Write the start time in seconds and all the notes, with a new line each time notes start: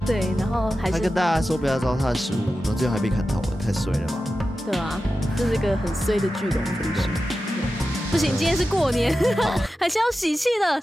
Already playing: G1 E3 F3 G3 A3 G4 A4
0.06 open hi-hat, shaker
0.21 G3, open hi-hat, shaker
0.38 A3, mid tom, open hi-hat, darbuka dum, shaker
0.53 E3, kick
0.71 F1, open hi-hat, darbuka ka, shaker
0.86 G3, kick, mid tom, open hi-hat, shaker
1.03 open hi-hat, shaker
1.17 darbuka tek
1.35 G1 A#3, kick, mid tom, open hi-hat, darbuka dum, shaker
1.50 C4, open hi-hat, shaker
1.67 F3, open hi-hat, shaker
1.82 A#1, kick, mid tom, darbuka tek
2.00 kick, open hi-hat, shaker
2.14 G3, snare, open hi-hat, shaker
2.31 A#3, mid tom, open hi-hat, shaker
2.47 darbuka dum
2.64 C2 C4, open hi-hat, shaker
2.79 F3, mid tom, open hi-hat, shaker
2.96 G3, open hi-hat, darbuka ka, shaker
3.11 G1, darbuka dum
3.28 G1, mid tom, open hi-hat, darbuka ka, shaker
3.44 G1, kick, open hi-hat, riser, shaker
3.62 open hi-hat, shaker
3.76 F3, mid tom, darbuka tek
3.93 D2 A3, open hi-hat, darbuka dum, shaker
4.08 C4, open hi-hat, darbuka tek, shaker
4.26 mid tom, open hi-hat, shaker
4.40 G1, kick, darbuka tek
4.57 D4, open hi-hat, shaker
4.72 F3, snare, mid tom, open hi-hat, shaker
4.91 open hi-hat, shaker
5.05 G1 A3
5.22 mid tom, open hi-hat, shaker
5.37 C4, open hi-hat, shaker
5.54 D4, open hi-hat, darbuka dum, shaker
5.69 F3, kick, mid tom
5.87 F1, open hi-hat, darbuka ka, shaker
6.01 G3, kick, open hi-hat, shaker
6.18 mid tom, open hi-hat, shaker
6.34 darbuka ka, darbuka tek
6.51 G1 A#3, kick, open hi-hat, darbuka dum, shaker
6.66 D4, mid tom, open hi-hat, darbuka tek, shaker
6.83 F3, open hi-hat, shaker
6.98 A#1, kick, darbuka tek
7.15 kick, mid tom, open hi-hat, shaker
7.30 G3, snare, open hi-hat, high tom, shaker
7.48 A#3, open hi-hat, high tom, shaker
7.62 mid tom, high tom, darbuka dum
7.80 C2 F3, open hi-hat, mid tom, darbuka tek, shaker
7.95 D4, open hi-hat, mid tom, shaker
8.12 G2 G4, mid tom, open hi-hat, darbuka ka, shaker
8.27 G2 F3, mid tom, darbuka dum
8.45 G1, mid tom, open hi-hat, darbuka ka, shaker
8.60 G1, kick, open hi-hat, shaker
8.77 mid tom, open hi-hat
8.92 E3 E5, shaker
9.09 D2 F3, open hi-hat, shaker
9.24 G3, mid tom, open hi-hat, shaker
9.42 open hi-hat
9.56 G1 D5, kick, shaker